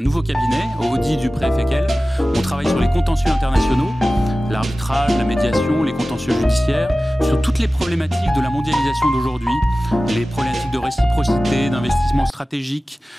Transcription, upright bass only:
X:1
M:3/4
L:1/8
Q:"Swing" 1/4=132
K:Fmix
V:1 name="Upright bass" clef=bass
A,,,4 G,,,2 | C,,4 _G,,,2 | F,,,4 =B,,,2 | B,,,6 |
F,,,4 =B,,,2 | C,,4 F,,2 | B,,,6 | B,,,4- B,,, z |
B,,,4 =E,,,2 |]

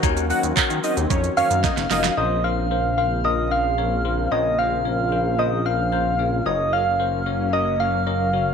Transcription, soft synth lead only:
X:1
M:4/4
L:1/8
Q:1/4=112
K:Bbm
V:1 name="Soft synth lead"
z4 z f3 | e f2 f e f3 | e f3 e f3 | e f3 e f3 |]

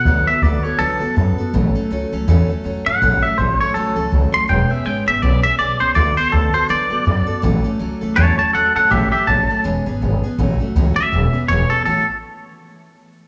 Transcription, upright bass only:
X:1
M:4/4
L:1/8
Q:"Swing" 1/4=163
K:A
V:1 name="Upright bass" clef=bass
D,, z D,, z D,, F,, F,, z | A,,, z C,, C,, E,, z E,, =G,, | A,,, z A,,, z A,,, C,, C,, z | E,,, z G,,, G,,, B,,, z B,,, C,, |
D,, z D,, z D,, F,, F,, z | A,,, z C,, C,, E,, z E,, =G,, | A,,, z A,,, z E,,, G,,, G,,, z | A,,, z C,, z E,,, z E,,, z |
A,,, z6 z |]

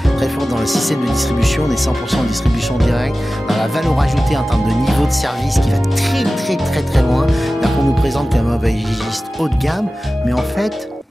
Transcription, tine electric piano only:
X:1
M:4/4
L:1/8
Q:1/4=87
K:Dblyd
V:1 name="Tine electric piano"
[DFGd]8 | [G,B,CEB]8 | [DFGAB]4 [C=E^GB]4 | [EFAc]6 [EFAB]2 |]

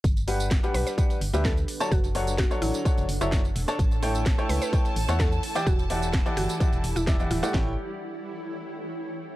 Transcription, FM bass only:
X:1
M:4/4
L:1/16
Q:1/4=128
K:Amix
V:1 name="FM bass" clef=bass
G,,,4- G,,, z B,,, z3 G,,, D,,3 z2 | F,,,4- F,,, z A,,, z2 F,,, F,,, F,,,3 E,,, z | A,,,4- A,,, z C,, z3 A,,, E,,3 z2 | E,,,4- E,,, z G,,, z2 E,,, E,,, E,,,3 D,,, z |
A,,,2 z12 z2 |]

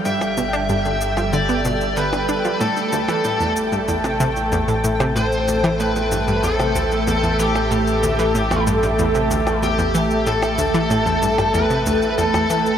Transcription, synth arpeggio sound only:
X:1
M:4/4
L:1/16
Q:1/4=94
K:Am
V:1 name="Synth arpeggio sound" clef=bass
G,, z B,, D G,, D, z F, D, B, B,, z D, D, D F, | A,, z D,, E, A,, E,, z G,, E,, C, C, z E,, A,, A,, C, | A,, z D,, E, A,, E,, G,, G,, E,, C, D,, z E,, E,, E, z | A,, z D,, E, A,, E,, G,, G,, E,, C, D,, z E,, E,, E, z |
A,, z D,, E, A,, E,, G,, G,, E,, C, D,, z E,, E,, E, z |]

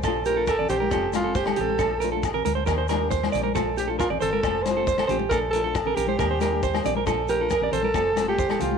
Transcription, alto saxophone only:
X:1
M:4/4
L:1/16
Q:1/4=136
K:Bb
V:1 name="Alto saxophone"
z2 B2 A2 G4 F2 G2 A2- | A2 z12 z2 | z2 G2 F2 A4 c4 c2 | B2 A4 G8 z2 |
z2 B4 A4- A G3 F2 |]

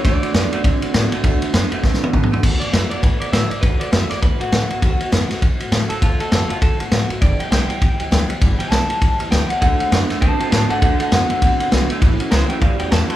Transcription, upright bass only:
X:1
M:4/4
L:1/8
Q:"Swing" 1/4=200
K:Dmix
V:1 name="Upright bass" clef=bass
D,, z F,, z A,, A,, A,, z | D,, z F,, z A,, A,, A,, z | D,, z F,, z A,, A,, A,, z | D,, z F,, z A,, A,, A,, z |
D,, z F,, z A,, A,, A,, z | D,, z F,, z A,, A,, A,, z | G,,, z B,,, z D,, D,, D,, z | G,,, z B,,, z D,, D,, D,, z |
D,, z F,, z A,, A,, A,, z | D,, z F,, z A,, A,, B,,, z | A,,, z ^C,, z E,, E,, E,, z |]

